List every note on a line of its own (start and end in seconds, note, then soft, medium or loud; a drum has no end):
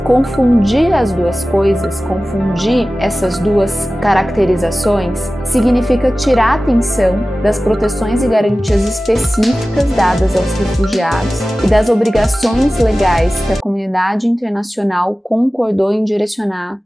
0.00 2.66 D1 medium
0.00 8.26 D3 medium
0.00 2.65 F3 medium
0.00 2.65 C4 medium
0.00 2.66 D4 medium
0.00 2.66 F4 medium
0.00 2.66 G4 medium
0.00 5.64 G4 medium
0.00 2.66 C5 medium
0.00 5.64 D5 medium
0.00 2.66 E5 medium
0.00 0.20 F5 loud
0.05 0.12 G4 medium
0.15 0.21 E5 medium
0.24 0.28 D5 medium
0.24 0.40 G5 medium
0.24 high woodblock medium
0.34 0.40 C5 medium
0.34 high woodblock medium
0.43 0.49 E5 medium
0.43 0.67 G5 medium
0.53 0.58 D5 medium
0.62 0.71 C5 medium
0.71 0.77 A4 medium
0.71 0.87 F5 medium
0.80 0.86 G4 medium
0.90 0.96 E5 medium
0.90 1.06 G5 medium
0.99 1.03 D5 medium
1.09 1.15 C5 medium
1.09 1.25 F5 medium
1.18 1.24 E5 medium
1.28 1.33 D5 medium
1.28 1.44 E5 medium
1.37 1.46 C5 medium
1.46 1.52 A4 medium
1.46 1.62 D5 medium
1.55 1.62 G4 medium
1.65 1.97 E5 medium
1.65 1.71 E5 medium
1.74 1.78 D5 medium
1.84 1.90 C5 medium
1.84 high woodblock medium
1.93 1.99 E5 medium
2.03 2.08 D5 medium
2.03 2.35 F5 medium
2.12 2.21 C5 medium
2.21 2.27 A4 medium
2.30 2.36 G4 medium
2.40 2.46 E5 medium
2.40 2.64 A5 medium
2.49 2.53 D5 medium
2.59 2.65 C5 medium
2.59 high woodblock medium
2.68 5.66 E1 medium
2.68 5.65 G3 medium
2.68 5.65 B3 medium
2.68 5.66 D4 medium
2.68 5.66 E4 medium
2.68 5.66 G4 medium
2.68 5.66 B4 medium
2.68 5.66 E5 medium
2.68 2.92 E5 medium
2.68 2.74 G5 medium
2.78 2.83 E5 medium
2.87 2.93 G4 medium
2.96 3.02 B4 medium
2.96 3.20 E5 medium
3.05 3.11 G4 medium
3.15 3.21 G5 medium
3.24 3.28 E5 medium
3.24 3.40 F5 medium
3.24 high woodblock medium
3.34 3.40 D5 medium
3.34 high woodblock medium
3.43 3.67 E5 medium
3.43 3.49 G5 medium
3.53 3.58 E5 medium
3.62 3.68 G4 medium
3.71 3.77 B4 medium
3.71 3.87 E5 medium
3.80 3.86 G4 medium
3.90 4.10 F5 medium
3.90 3.96 G5 medium
3.99 4.03 E5 medium
4.09 4.15 D5 medium
4.09 4.29 E5 medium
4.18 4.24 G5 medium
4.27 4.44 D5 medium
4.27 4.33 E5 medium
4.37 4.43 G4 medium
4.46 4.52 B4 medium
4.46 4.66 C5 medium
4.55 4.61 G4 medium
4.65 4.97 D5 medium
4.65 4.71 G5 medium
4.74 4.78 E5 medium
4.84 4.89 D5 medium
4.84 high woodblock medium
4.93 4.99 G5 medium
5.02 5.35 D5 medium
5.02 5.08 E5 medium
5.12 5.18 G4 medium
5.21 5.27 B4 medium
5.30 5.36 G4 medium
5.40 5.64 B4 medium
5.40 5.46 G5 medium
5.49 5.53 E5 medium
5.59 5.65 D5 medium
5.59 high woodblock medium
5.68 8.30 G1 medium
5.68 8.28 A3 medium
5.68 8.28 C4 medium
5.68 8.30 D4 medium
5.68 8.28 F4 medium
5.68 8.30 G4 medium
5.68 8.28 G4 medium
5.68 8.30 A4 medium
5.68 8.30 C5 medium
5.68 5.92 D5 loud
5.68 8.30 F5 medium
5.68 5.74 F5 medium
5.78 5.83 D5 medium
5.87 5.93 G4 medium
5.96 6.02 A4 medium
5.96 6.26 D5 medium
6.05 6.11 G4 medium
6.15 6.21 F5 medium
6.24 6.28 D5 medium
6.24 6.40 E5 medium
6.24 high woodblock medium
6.34 6.39 C5 medium
6.34 high woodblock medium
6.43 6.67 E5 medium
6.43 6.49 F5 medium
6.53 6.58 D5 medium
6.62 6.68 G4 medium
6.71 6.77 A4 medium
6.71 6.87 D5 medium
6.80 6.86 G4 medium
6.90 7.06 E5 medium
6.90 6.96 F5 medium
6.99 7.03 D5 medium
7.09 7.15 C5 medium
7.09 7.29 D5 medium
7.18 7.24 F5 medium
7.28 7.44 C5 medium
7.28 7.33 D5 medium
7.37 7.43 G4 medium
7.46 7.52 A4 medium
7.46 7.62 B4 medium
7.55 7.61 G4 medium
7.65 7.97 G4 medium
7.65 7.71 F5 medium
7.74 7.78 D5 medium
7.74 high woodblock medium
7.84 7.90 C5 medium
7.84 high woodblock medium
7.93 7.99 F5 medium
7.93 swell medium
8.03 8.35 G4 medium
8.03 8.08 D5 medium
8.12 8.15 F5 medium
8.21 8.30 A4 loud
8.40 8.64 G4 medium
8.40 high tom soft
8.49 mid tom medium
8.59 mid tom medium
8.68 8.77 A1 loud
8.68 8.79 C4 medium
8.68 8.79 G4 medium
8.68 8.79 A4 medium
8.68 8.79 B4 medium
8.68 8.92 E5 loud
8.68 8.79 E5 medium
8.68 kick loud
8.68 closed hi-hat medium
8.68 crash loud
8.68 sub drop medium
8.87 closed hi-hat medium
8.96 9.20 E5 loud
9.05 closed hi-hat medium
9.15 9.23 A1 loud
9.15 9.25 C4 medium
9.15 9.25 G4 medium
9.15 9.25 A4 medium
9.15 9.25 B4 medium
9.15 9.25 E5 medium
9.24 9.44 F5 medium
9.24 kick loud
9.24 open hi-hat loud
9.24 high woodblock medium
9.34 high woodblock medium
9.43 9.67 E5 medium
9.43 snare loud
9.43 closed hi-hat medium
9.53 9.88 A1 loud
9.53 9.88 C4 loud
9.53 9.88 G4 medium
9.53 9.88 A4 medium
9.53 9.88 B4 medium
9.53 9.88 E5 loud
9.62 closed hi-hat medium
9.71 9.92 E5 medium
9.80 kick loud
9.80 closed hi-hat medium
9.90 10.16 A1 loud
9.90 10.16 C4 loud
9.90 10.16 G4 medium
9.90 10.16 A4 loud
9.90 10.16 B4 loud
9.90 10.16 E5 loud
9.90 10.06 F5 medium
9.99 closed hi-hat medium
10.09 10.25 E5 medium
10.18 10.63 A1 loud
10.18 10.63 C4 medium
10.18 10.63 G4 medium
10.18 10.63 A4 medium
10.18 10.63 B4 medium
10.18 10.63 A5 medium
10.18 kick loud
10.18 closed hi-hat medium
10.27 10.44 D5 medium
10.37 closed hi-hat medium
10.46 10.62 C5 medium
10.55 closed hi-hat medium
10.65 10.73 A1 loud
10.65 10.75 C4 medium
10.65 10.75 G4 medium
10.65 10.75 A4 medium
10.65 10.75 B4 medium
10.65 10.97 D5 loud
10.65 10.75 G5 loud
10.74 kick loud
10.74 open hi-hat medium
10.84 high woodblock medium
10.93 snare loud
10.93 closed hi-hat medium
11.02 11.35 D5 loud
11.12 11.19 A1 loud
11.12 11.19 C4 medium
11.12 11.19 G4 medium
11.12 11.19 A4 medium
11.12 11.19 B4 medium
11.12 11.19 A5 medium
11.12 closed hi-hat medium
11.21 11.38 A1 loud
11.21 11.32 C4 medium
11.21 11.32 G4 medium
11.21 11.32 A4 medium
11.21 11.32 B4 medium
11.21 11.32 E5 medium
11.30 closed hi-hat medium
11.40 11.60 A2 loud
11.40 11.50 C4 medium
11.40 11.50 G4 medium
11.40 11.50 A4 medium
11.40 11.50 B4 medium
11.40 11.64 C5 loud
11.40 11.50 E5 medium
11.49 closed hi-hat medium
11.59 11.69 A1 loud
11.59 11.66 C4 medium
11.59 11.66 G4 medium
11.59 11.66 A4 medium
11.59 11.66 B4 medium
11.59 11.66 A5 medium
11.59 high woodblock medium
11.68 11.77 D1 loud
11.68 11.79 D4 medium
11.68 11.79 F4 medium
11.68 11.79 G4 medium
11.68 11.79 C5 medium
11.68 11.79 E5 medium
11.68 11.92 F5 loud
11.68 kick loud
11.68 closed hi-hat medium
11.87 closed hi-hat medium
11.96 12.20 F5 loud
12.05 closed hi-hat medium
12.15 12.23 D1 loud
12.15 12.25 D4 medium
12.15 12.25 F4 medium
12.15 12.25 G4 medium
12.15 12.25 C5 medium
12.15 12.25 E5 medium
12.24 12.40 G5 medium
12.24 kick loud
12.24 open hi-hat medium
12.24 high woodblock medium
12.34 high woodblock medium
12.43 12.67 G5 loud
12.43 snare loud
12.43 closed hi-hat medium
12.53 12.88 D1 loud
12.53 12.88 D4 loud
12.53 12.88 F4 medium
12.53 12.88 G4 medium
12.53 12.88 C5 medium
12.53 12.88 E5 loud
12.62 closed hi-hat medium
12.71 12.87 F5 medium
12.80 kick loud
12.80 closed hi-hat medium
12.90 13.16 D1 loud
12.90 13.16 D4 loud
12.90 13.16 F4 loud
12.90 13.16 G4 loud
12.90 13.16 C5 loud
12.90 13.16 E5 loud
12.90 13.10 G5 medium
12.99 closed hi-hat medium
13.09 13.29 F5 medium
13.18 13.60 D1 loud
13.18 13.60 D4 medium
13.18 13.60 F4 medium
13.18 13.60 G4 medium
13.18 13.60 C5 medium
13.18 13.60 G5 medium
13.18 kick loud
13.18 closed hi-hat medium
13.28 13.44 E5 medium
13.37 closed hi-hat medium
13.46 13.60 D5 medium
13.55 closed hi-hat medium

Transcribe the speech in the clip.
Confundir as duas coisas, confundir essas duas caracterizações, significa tirar atenção das proteções e garantias específicas dadas aos refugiados e das obrigações legais que a comunidade internacional concordou em direcionar